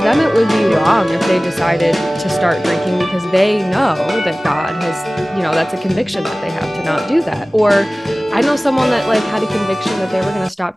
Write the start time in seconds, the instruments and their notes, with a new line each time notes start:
Already playing: steel-string acoustic guitar G3 B3 G4, grand piano G4 B4 D5
0.01 steel-string acoustic guitar D4, clean electric guitar A4
0.13 upright bass A1, steel-string acoustic guitar A2, grand piano E4 A4 C#5, clean electric guitar G4, kick, ride
0.35 steel-string acoustic guitar E4, clean electric guitar A4, ride
0.48 steel-string acoustic guitar E3 C#4, grand piano E4 A4 C#5, clean electric guitar G4, snare, ride
0.72 clean electric guitar E4, steel-string acoustic guitar E4, kick, ride
0.85 upright bass B1, steel-string acoustic guitar A2, grand piano E4 A4 C#5, kick, ride
1.08 steel-string acoustic guitar C#4, ride
1.21 upright bass C#2, steel-string acoustic guitar E3, grand piano E4 A4 B4, snare, ride
1.44 steel-string acoustic guitar E4, ride
1.57 upright bass D2, steel-string acoustic guitar D3, grand piano F#4 A4 D5, kick, ride
1.80 steel-string acoustic guitar D4, ride
1.93 steel-string acoustic guitar F#3 A3, grand piano F#4 A4 D5, snare, ride
2.15 steel-string acoustic guitar D4, kick, ride
2.29 upright bass A1, steel-string acoustic guitar A2, grand piano F#4 A4 D5, kick, ride
2.51 steel-string acoustic guitar A3, ride
2.64 steel-string acoustic guitar F#3, grand piano F#4 A4 D5 A5, snare, ride
2.87 steel-string acoustic guitar D4, ride
3.00 upright bass D2, steel-string acoustic guitar D3, clean electric guitar D5, kick, closed hi-hat
3.24 steel-string acoustic guitar F#4
3.36 steel-string acoustic guitar F#3 D4, cross-stick, closed hi-hat
3.59 steel-string acoustic guitar A3, closed hi-hat
3.72 upright bass A1, steel-string acoustic guitar A2 F#4, kick, closed hi-hat
3.95 steel-string acoustic guitar D4, closed hi-hat
4.09 steel-string acoustic guitar F#3, clean electric guitar F#5, cross-stick, closed hi-hat
4.31 steel-string acoustic guitar F#4, closed hi-hat
4.45 upright bass D2, steel-string acoustic guitar D3, clean electric guitar E5, kick, closed hi-hat
4.68 steel-string acoustic guitar F#4
4.81 steel-string acoustic guitar F#3 D4, cross-stick, closed hi-hat
5.04 steel-string acoustic guitar A3, closed hi-hat
5.17 upright bass A1, steel-string acoustic guitar A2 F#4, kick, closed hi-hat
5.31 clean electric guitar D5
5.40 steel-string acoustic guitar D4, closed hi-hat
5.53 steel-string acoustic guitar F#3, cross-stick, closed hi-hat
5.76 steel-string acoustic guitar F#4, closed hi-hat
5.89 upright bass G1, steel-string acoustic guitar G2, kick, closed hi-hat
6.14 steel-string acoustic guitar G4
6.25 steel-string acoustic guitar G3 D4, cross-stick, closed hi-hat
6.48 steel-string acoustic guitar B3, closed hi-hat
6.61 upright bass C#2, steel-string acoustic guitar G4, kick, closed hi-hat
6.84 steel-string acoustic guitar D4, closed hi-hat
6.98 upright bass B1, steel-string acoustic guitar G3, cross-stick, closed hi-hat
7.20 steel-string acoustic guitar G4, closed hi-hat
7.33 upright bass A1, steel-string acoustic guitar A2, kick, closed hi-hat
7.58 steel-string acoustic guitar A4
7.70 steel-string acoustic guitar E3 E4, snare, closed hi-hat
7.92 steel-string acoustic guitar C#4, closed hi-hat
8.05 upright bass E2, steel-string acoustic guitar A2 A4, kick, closed hi-hat
8.28 steel-string acoustic guitar E4, closed hi-hat
8.41 steel-string acoustic guitar E3, snare, closed hi-hat
8.64 steel-string acoustic guitar A4, closed hi-hat
8.77 upright bass D2, steel-string acoustic guitar D3 F#3 A3 D4, harmonica A4 C#5 E5, kick, crash
8.82 steel-string acoustic guitar F#4
9.00 steel-string acoustic guitar A3, closed hi-hat
9.14 steel-string acoustic guitar F#3 D4, harmonica D5, snare, closed hi-hat
9.37 steel-string acoustic guitar F#4, closed hi-hat
9.50 upright bass A1, steel-string acoustic guitar A2, harmonica G4 B4 D5, kick, closed hi-hat
9.72 closed hi-hat
9.86 steel-string acoustic guitar F#3, harmonica B4, snare, closed hi-hat
10.08 steel-string acoustic guitar A3, harmonica A4, closed hi-hat
10.22 upright bass D2, steel-string acoustic guitar D3, kick, closed hi-hat
10.44 closed hi-hat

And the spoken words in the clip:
them it would be yep. wrong if they decided to start drinking because they know that god has you know that's a conviction that they have to not do that. Or i know someone that like had a conviction that they were going to stop